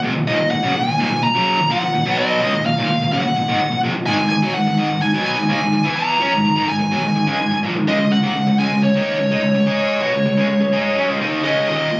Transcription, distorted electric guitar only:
0.02 F2 C3
0.15 D#2 A#2
0.27 D#2 A#2
0.39 D#2 A#2
0.51 D#2 A#2
0.63 F#2 C#3
0.75 D#2 A#2
0.87 D#2 A#2
0.99 D#2 A#2
1.11 D#2 A#2
1.23 D#2 A#2
1.35 F#2 C#3 F#3
1.58 D#2 A#2
1.70 A#2 F3
1.81 D#2 A#2
1.94 D#2 A#2
2.05 B2 F#3 B3
2.42 C#3 G#3
2.54 D#2 A#2
2.66 D#2 A#2
2.77 D#2 A#2
2.89 D#2 A#2
3.01 D#2 A#2
3.12 F#2 C#3
3.25 D#2 A#2
3.37 D#2 A#2
3.48 G#2 D#3
3.60 D#2 A#2
3.72 D#2 A#2
3.84 F2 C3
3.95 D#2 A#2
4.07 G#2 D#3
4.19 G#2 D#3
4.30 G#2 D#3
4.42 B2 F#3
4.55 G#2 D#3
4.67 G#2 D#3
4.78 G#2 D#3
4.90 G#2 D#3
5.02 G#2 D#3
5.14 B2 F#3 B3
5.37 G#2 D#3
5.49 D#3 A#3
5.61 G#2 D#3
5.73 G#2 D#3
5.84 E3 B3 E4
6.19 F#3 C#4
6.33 G#2 D#3
6.45 G#2 D#3
6.56 G#2 D#3
6.68 G#2 D#3
6.80 G#2 D#3
6.92 B2 F#3
7.03 G#2 D#3
7.16 G#2 D#3
7.27 C#3 G#3
7.39 G#2 D#3
7.51 G#2 D#3
7.63 A#2 F3
7.76 G#2 D#3
7.87 C#3 G#3
7.99 C#3 G#3
8.11 C#3 G#3
8.23 D#3 A#3
8.35 C#3 G#3
8.47 C#3 G#3
8.59 C#3 G#3
8.72 C#3 G#3
8.83 C#3 G#3
8.95 D#3 A#3 D#4
9.19 C#3 G#3
9.31 G#3 D#4
9.43 C#3 G#3
9.54 C#3 G#3
9.66 G#3 D#4 G#4
10.02 B3 F#4
10.14 C#3 G#3
10.26 C#3 G#3
10.37 C#3 G#3
10.48 C#3 G#3
10.61 C#3 G#3
10.73 G#3 D#4 G#4
10.96 F#3 C#4
11.08 C#3 G#3
11.21 D#3 A#3 D#4
11.44 C#3 G#3 C#4
11.68 D#2 A#2 D#3
11.92 D#2 A#2

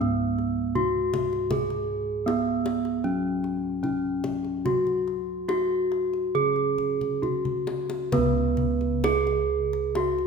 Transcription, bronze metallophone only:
0.01 B3
0.75 F#4
1.52 G#4
2.26 B3
3.04 C#4
3.83 C#4
4.66 F#4
5.48 F#4
6.35 G#4
7.22 F#4
8.13 B3
9.04 G#4
9.96 F#4

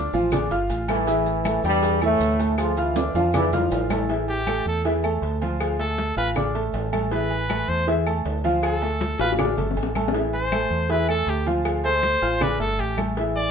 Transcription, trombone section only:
Already playing: D3 D4
0.90 E3 E4
1.65 G2 G3
2.03 A2 A3
2.60 F3 F4
2.79 E3 E4
3.17 D3 D4
3.36 E3 E4
3.54 F3 F4

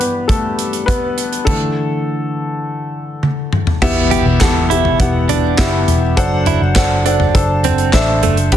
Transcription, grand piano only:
Already playing: G2 E3 G3 G4
0.00 B3 B4
0.28 A3 A4
0.86 B3 B4
1.45 D3 E3 A3 A4
3.82 B2 B3 E4 G4 E5
4.41 B3 E4 G4 A4
4.71 B3 E4 G4 E5
5.00 B3 E4 G4 F#5
5.58 B3 E4 G4 E5
6.17 F#3 D4 A4 C5 F#5
6.76 D4 A4 C5 F#5
7.06 D4 A4 C5 F#5
7.34 D4 A4 C5 A5
7.94 D4 A4 C5 E5
8.52 G2 D3 D4 G4 B4 G5

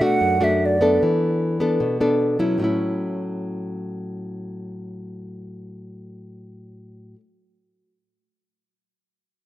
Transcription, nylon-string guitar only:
Already playing: B2
0.00 A3 D4 F#4
0.21 F#2
0.40 A3 D4 F#4
0.81 B3 D4 A4
1.03 E3
1.60 B3 D4 A4
1.80 B2
2.01 B3 D4 A4
2.39 F#3 C#4 E4
2.58 A2 F#3 C#4
2.64 E4

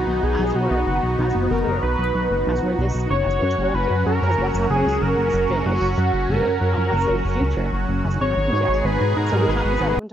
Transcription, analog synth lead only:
Already playing: F#4
0.24 G#4
0.56 F#4
0.87 F#4
1.51 A#4
1.83 B4
3.10 C#5
3.75 B4
4.06 A#4
4.70 G#4
5.02 A#4
5.66 F#4
5.98 F#4
6.30 A#4
8.21 C#5
8.85 B4
9.17 A#4
9.49 B4

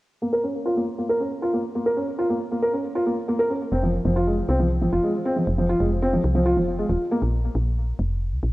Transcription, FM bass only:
3.72 F1
4.05 F1
4.49 C2
4.82 G#1
4.92 F1
5.47 F1
5.80 F1
6.24 C2
6.57 F1
6.90 D#1
7.22 A#1
7.55 A#1
7.99 F1
8.32 C#2
8.43 A#1

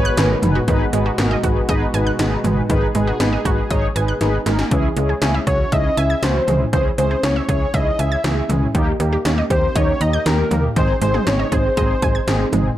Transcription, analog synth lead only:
Already playing: B4
5.47 C#5
5.72 D#5
5.97 E5
6.23 C5
6.73 C5
6.98 C5
7.24 C#5
7.49 C#5
7.74 D#5
7.99 E5
9.51 C5
9.76 C#5
10.01 D#5
10.26 A#4
10.77 C5
11.02 C5
11.27 C#5
11.52 C5

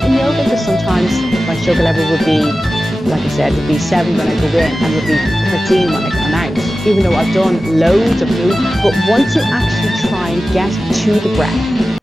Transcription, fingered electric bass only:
0.02 A1
0.15 C2
0.26 A1
0.47 muted fingered electric bass stroke
0.57 muted fingered electric bass stroke
0.66 A1
0.90 A1
1.10 C2
1.21 muted fingered electric bass stroke
1.30 A1
1.53 A1
1.65 C2
1.77 A1
1.96 G2
2.19 muted fingered electric bass stroke
2.29 A1
2.39 A1
2.50 muted fingered electric bass stroke
2.64 A1
2.72 A1
2.95 muted fingered electric bass stroke
3.05 muted fingered electric bass stroke
3.15 G1
3.26 D2
3.71 A1
3.81 E2
3.91 A1
4.12 G2
4.25 A2
4.38 A1
4.59 C2
4.69 muted fingered electric bass stroke
4.80 A1
5.01 A1
5.12 C2
5.26 A1
5.44 G2
5.65 muted fingered electric bass stroke
5.76 A1
5.88 A1
6.00 muted fingered electric bass stroke
6.13 A1
6.21 A1
6.45 muted fingered electric bass stroke
6.56 muted fingered electric bass stroke
6.66 G1
6.88 muted fingered electric bass stroke
7.00 A1
7.09 C2
7.20 A1
7.42 muted fingered electric bass stroke
7.52 muted fingered electric bass stroke
7.62 A1
7.86 A1
8.09 C2
8.20 muted fingered electric bass stroke
8.29 A1
8.52 A1
8.62 C2
8.74 A1
8.94 G2
9.16 muted fingered electric bass stroke
9.27 A1
9.37 A1
9.48 muted fingered electric bass stroke
9.61 A1
9.71 A1
9.92 muted fingered electric bass stroke
10.02 muted fingered electric bass stroke
10.14 G1
10.26 D2
10.68 A1
10.80 E2
10.91 A1
11.13 G2
11.24 A2
11.35 A1
11.56 C2
11.68 muted fingered electric bass stroke
11.79 A1

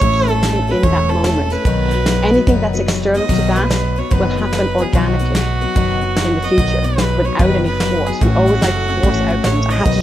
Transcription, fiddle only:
Already playing: C#5
0.29 A4
0.71 B4
0.83 C#5
1.10 A4
1.52 B4
3.16 D#5
3.57 B4
3.99 C#5
4.13 B4
4.40 B4
4.81 G#4
4.95 F#4
6.44 D#5
6.85 B4
7.25 C#5
7.39 B4
7.66 B4
8.06 G#4
8.22 F#4
9.45 C#5
9.71 D#5

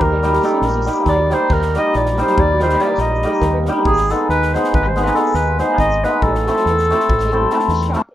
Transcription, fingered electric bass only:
0.02 D#2
0.62 A#1
1.06 D#2
1.50 D#2
1.95 A#1
2.39 D#2
2.98 A#1
3.42 D#2
3.86 G#1
4.29 D#2
4.73 G#1
5.34 D#2
5.78 G#1
6.22 A1
6.66 E2
7.09 A1
7.68 E2

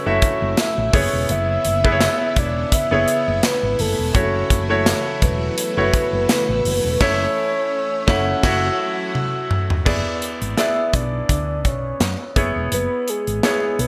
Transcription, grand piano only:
Already playing: A3 E4 F#4 C#5
0.06 A3 E4 F#4 E5
0.93 B3 E4 G#4 C#5
1.84 B3 E4 G#4 B4
1.92 C#5
2.91 B3 E4 G#4 C#5
4.14 A3 E4 F#4 C#5
4.69 A3 E4 F#4 C#5
5.77 A3 E4 F#4 C#5
7.00 A3 C#4 E4 C#5
8.07 A3 C#4 E4
8.43 A3 E4 F#4 C#5
9.85 B3 E4 G#4 D5
10.57 B3 E4 G#4 D5
12.36 B3 E4 G#4 C#5
13.43 B3 E4 G#4 C#5

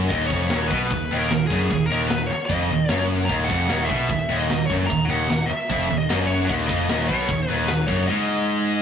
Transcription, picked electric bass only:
0.11 D#1
0.30 F1
0.52 D#1
0.71 B1
0.91 D#1
1.12 D#1
1.32 D#1
1.51 F#1
1.71 D#1
1.93 D#1
2.12 D#1
2.32 muted picked electric bass stroke
2.50 F1
2.71 D#1
2.90 F#1
3.30 D#1
3.50 F1
3.72 D#1
3.90 B1
4.10 D#1
4.32 D#1
4.51 D#1
4.70 F#1
4.91 D#1
5.11 D#1
5.30 D#1
5.52 muted picked electric bass stroke
5.70 F1
5.91 D#1
6.11 F#1
6.50 D#1
6.70 F1
6.90 D#1
7.10 B1
7.29 D#1
7.52 D#1
7.71 D#1
7.88 F#1

